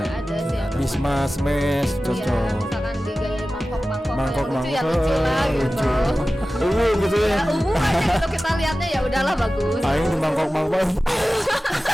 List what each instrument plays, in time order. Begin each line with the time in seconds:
Already playing: analog polysynth E4 F#4 G#4 B4, analog synth lead D#5
0.05 fm bass E2, kick, snare, closed hi-hat
0.27 fm bass E3, analog synth lead E5, closed hi-hat
0.39 closed hi-hat
0.49 fm bass E2, kick, closed hi-hat
0.72 fm bass E2, closed hi-hat
0.83 closed hi-hat
0.94 fm bass E2, kick, snare, closed hi-hat
1.16 fm bass E2, open hi-hat
1.27 closed hi-hat
1.38 fm bass F#2, analog polysynth C#4 F#4 G#4 C#5, kick, closed hi-hat
1.61 fm bass F#2, closed hi-hat
1.72 closed hi-hat
1.83 fm bass F#2, analog synth lead B4, kick, snare, closed hi-hat
2.05 fm bass F#3, closed hi-hat
2.17 closed hi-hat
2.27 fm bass F#2, analog synth lead B4, kick, closed hi-hat
2.49 fm bass F#2, closed hi-hat
2.61 analog synth lead C#5, closed hi-hat
2.72 fm bass F#2, kick, snare, closed hi-hat
2.94 fm bass F#2, open hi-hat
3.05 analog synth lead D#5, closed hi-hat
3.16 fm bass G#1, analog polysynth B3 D#4 G#4 A#5, kick, closed hi-hat
3.38 fm bass G#1, closed hi-hat
3.49 analog synth lead B4, closed hi-hat
3.60 fm bass G#1, kick, snare, closed hi-hat
3.83 fm bass G#2, analog synth lead D#5, closed hi-hat
3.94 closed hi-hat
4.05 fm bass G#1, kick, closed hi-hat
4.27 fm bass G#1, closed hi-hat
4.38 closed hi-hat
4.94 fm bass B1, analog polysynth C#4 D#4 F#4 B4, kick, closed hi-hat
5.16 fm bass B1, closed hi-hat
5.27 closed hi-hat
5.38 fm bass B1, analog synth lead B4, kick, snare, closed hi-hat
5.60 fm bass B2, closed hi-hat
5.72 closed hi-hat
5.83 fm bass B1, analog synth lead B4, kick, closed hi-hat
6.05 fm bass B1, closed hi-hat
6.16 analog synth lead C#5, closed hi-hat
6.27 fm bass B1, kick, snare, closed hi-hat
6.49 fm bass B1, open hi-hat
6.60 analog synth lead E5, closed hi-hat
6.71 fm bass E2, analog polysynth E4 F#4 G#4 B4, kick, closed hi-hat
6.94 fm bass E2, closed hi-hat
7.05 analog synth lead D#5, closed hi-hat
7.16 fm bass E2, kick, snare, closed hi-hat
7.38 fm bass E3, analog synth lead E5, closed hi-hat
7.50 closed hi-hat
7.60 fm bass E2, kick, closed hi-hat
7.83 fm bass E2, closed hi-hat
7.94 closed hi-hat
8.05 fm bass E2, kick, snare, closed hi-hat
8.27 fm bass E2, open hi-hat
8.38 closed hi-hat
8.49 fm bass F#2, analog polysynth C#4 F#4 G#4 C#5, kick, closed hi-hat
8.72 fm bass F#2, closed hi-hat
8.82 closed hi-hat
8.94 fm bass F#2, analog synth lead C#5, kick, snare, closed hi-hat
9.16 fm bass F#3, closed hi-hat
9.27 closed hi-hat
9.38 fm bass F#2, analog synth lead C#5, kick, closed hi-hat
9.60 fm bass F#2, closed hi-hat
9.72 closed hi-hat
9.83 fm bass F#2, analog synth lead F#5, kick, snare, closed hi-hat
10.05 fm bass F#2, open hi-hat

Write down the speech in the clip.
Iya, ada sih yang ada. Bisma smash Iya, cocok. misalkan digayain mangkok-mangkok Mangkok, yang lucu ya mangkok, lucu lah eh, gitu. lucu. Uwu gitu ya. Ya ungu aja gitu kita lihatnya ya udahlah bagus. Aing di mangkok-mangkok.